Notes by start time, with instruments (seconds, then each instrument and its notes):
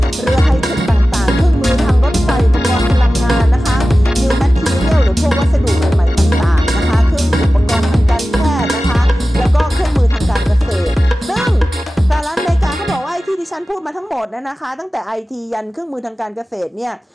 Already playing: analog synth pad C#3 G#3 D#4
0.02 tonewheel organ C#4 F4 F#4 A#4, kalimba F4, djembe slap
0.13 open hi-hat, tambourine
0.27 analog synth bass F#2, kalimba F3, tonewheel organ C#4 F4 F#4 A#4, kick, cross-stick, tambourine, high conga
0.38 tonewheel organ C#4 F4 F#4 A#4, kalimba A#4, kick, tambourine, djembe bass
0.52 high conga, low conga
0.63 tonewheel organ C#4 F4 F#4 A#4, kalimba F4, cross-stick, open hi-hat, tambourine, djembe tone
0.77 kalimba F3, tambourine, low conga
0.88 analog synth bass A#1, analog synth pad C#3 A#3 F4, kalimba A#3, tonewheel organ C#4 F4 G#4 A#4, kick, tambourine
1.03 kalimba F3
1.13 analog synth bass A#1, kalimba A#3, open hi-hat, tambourine, high conga
1.27 kalimba C#4, tonewheel organ C#4 F4 G#4 A#4, cross-stick, tambourine, high conga, low conga
1.39 kick, tambourine
1.53 analog synth bass A#1, kalimba G#4, mid tom
1.64 analog synth bass A#1, kalimba A#3, tonewheel organ C#4 F4 G#4 A#4, mid tom, open hi-hat, tambourine, djembe tone, high conga
1.78 tambourine, djembe slap
1.89 kalimba G#4, kick, tambourine
2.04 tonewheel organ C#4 F4 G#4 A#4, kalimba F4
2.14 analog synth bass A#1, kalimba G#3, open hi-hat, tambourine, djembe tone, high conga, djembe bass, low conga
2.29 kalimba C#4, tonewheel organ C#4 F4 G#4 A#4, cross-stick, tambourine
2.39 kalimba F4, kick, tambourine
2.54 tonewheel organ C#4 F4 G#4 A#4, djembe slap, djembe tone, high conga, djembe bass
2.65 analog synth bass F2, kalimba A#3, cross-stick, open hi-hat, tambourine
2.79 analog synth bass A#1, kalimba F4, tambourine, djembe tone
2.90 analog synth bass A#1, kalimba A#3, tonewheel organ C#4 F4 G#4 A#4, kick, tambourine
3.04 kalimba F3
3.15 analog synth bass A#1, kalimba A#3, open hi-hat, tambourine, high conga
3.29 kalimba C#4, tonewheel organ C#4 F4 G#4 A#4, cross-stick, tambourine, high conga, low conga
3.40 kick, tambourine
3.55 analog synth bass A#1, kalimba G#4, mid tom
3.65 analog synth bass A#1, kalimba A#3, tonewheel organ C#4 F4 G#4 A#4, mid tom, open hi-hat, tambourine, djembe tone
3.80 tambourine, djembe slap
3.90 kalimba G#4, kick, mid tom, tambourine, djembe tone, high conga, low conga
4.05 tonewheel organ C#4 F4 G#4 A#4, kalimba F4, djembe slap
4.15 analog synth bass A#1, kalimba G#3, open hi-hat, tambourine
4.30 tonewheel organ C#4 F4 G#4 A#4, kalimba C#4, cross-stick, tambourine, high conga
4.41 kalimba F4, kick, tambourine, djembe bass
4.55 tonewheel organ C#4 F4 G#4 A#4, high conga, low conga
4.66 analog synth bass F2, kalimba A#3, cross-stick, open hi-hat, tambourine, djembe tone
4.81 analog synth bass A#1, kalimba F4, tambourine, low conga
4.91 analog synth bass D#2, kalimba A#3, analog synth pad A#3 D#4, tonewheel organ C#4 F4 F#4 A#4, kick, tambourine
5.06 kalimba F3
5.17 analog synth bass D#2, kalimba A#3, open hi-hat, tambourine, high conga
5.31 kalimba C#4, tonewheel organ C#4 F4 F#4 A#4, cross-stick, tambourine, high conga, low conga
5.42 kick, tambourine
5.56 analog synth bass D#2, kalimba G#4, mid tom
5.67 analog synth bass D#2, kalimba A#3, tonewheel organ C#4 F4 F#4 A#4, mid tom, open hi-hat, tambourine, djembe tone, high conga
5.82 tambourine, djembe slap
5.92 kalimba G#4, kick, tambourine
6.07 tonewheel organ C#4 F4 F#4 A#4, kalimba F4
6.17 analog synth bass D#2, kalimba G#3, open hi-hat, tambourine, high conga, djembe tone, low conga, djembe bass
6.32 kalimba C#4, tonewheel organ C#4 F4 F#4 A#4, cross-stick, tambourine
6.42 kalimba F4, kick, tambourine
6.57 tonewheel organ C#4 F4 F#4 A#4, djembe slap, djembe tone, high conga, djembe bass
6.68 analog synth bass A#1, kalimba A#3, cross-stick, open hi-hat, tambourine
6.82 analog synth bass D#2, kalimba F4, tambourine, djembe tone
6.93 analog synth bass D#2, analog synth pad G#3, kalimba A#3, tonewheel organ C#4 F4 F#4 A#4, kick, tambourine
7.08 kalimba F3
7.17 analog synth bass D#2, kalimba A#3, open hi-hat, tambourine, high conga
7.33 tonewheel organ C#4 F4 F#4 A#4, kalimba C#4, cross-stick, tambourine, high conga, low conga
7.44 kick, tambourine
7.58 analog synth bass D#2, kalimba G#4, mid tom
7.69 analog synth bass D#2, kalimba A#3, tonewheel organ C#4 F4 F#4 A#4, mid tom, open hi-hat, tambourine, djembe tone
7.83 tambourine, djembe slap
7.93 kalimba G#4, kick, mid tom, tambourine, djembe tone, high conga, low conga
8.09 analog synth bass C#2, tonewheel organ C#4 F4 F#4 A#4, kalimba F4, djembe slap
8.19 kalimba A#4, open hi-hat, tambourine
8.33 analog synth bass A#1, kalimba G#3, tonewheel organ C#4 F4 F#4 A#4, cross-stick, tambourine, high conga
8.44 kalimba C#4, tambourine, djembe bass
8.59 tonewheel organ C#4 F4 F#4 A#4, high conga, low conga
8.69 kalimba A#4, cross-stick, open hi-hat, tambourine, djembe tone
8.84 analog synth bass C#2, kalimba F3, tambourine, low conga
8.95 analog synth bass A#1, tonewheel organ C#4 F4 G#4 A#4, kick, tambourine
9.10 cross-stick
9.20 analog synth bass A#1, tambourine, high conga
9.34 tonewheel organ C#4 F4 G#4 A#4, tambourine, high conga, low conga
9.45 kick, tambourine
9.59 analog synth bass A#1, cross-stick, djembe bass
9.70 analog synth bass A#1, tonewheel organ C#4 F4 G#4 A#4, tambourine, high conga, djembe tone
9.85 tambourine, djembe slap
9.95 kick, tambourine
10.10 tonewheel organ C#4 F4 G#4 A#4
10.20 analog synth bass A#1, tambourine, djembe tone, high conga, low conga, djembe bass
10.35 tonewheel organ C#4 F4 G#4 A#4, cross-stick, tambourine
10.46 kick, tambourine
10.61 tonewheel organ C#4 F4 G#4 A#4, djembe slap, djembe tone, high conga
10.71 analog synth bass F2, tambourine
10.86 analog synth bass A#1, tambourine
10.97 tonewheel organ C#4 F4 G#4 A#4, kick, tambourine
11.11 cross-stick
11.21 tambourine, high conga
11.36 tonewheel organ C#4 F4 G#4 A#4, tambourine, high conga, low conga
11.47 kick, tambourine
11.61 cross-stick, djembe bass
11.72 tonewheel organ C#4 F4 G#4 A#4, tambourine, djembe tone
11.86 tambourine, djembe slap
11.97 kick, tambourine, high conga, djembe tone, low conga
12.12 tonewheel organ C#4 F4 G#4 A#4, djembe slap
12.23 tambourine
12.37 tonewheel organ C#4 F4 G#4 A#4, cross-stick, tambourine, high conga
12.48 kick, tambourine
12.62 tonewheel organ C#4 F4 G#4 A#4, high conga, low conga
12.72 tambourine, djembe tone
12.88 tambourine, low conga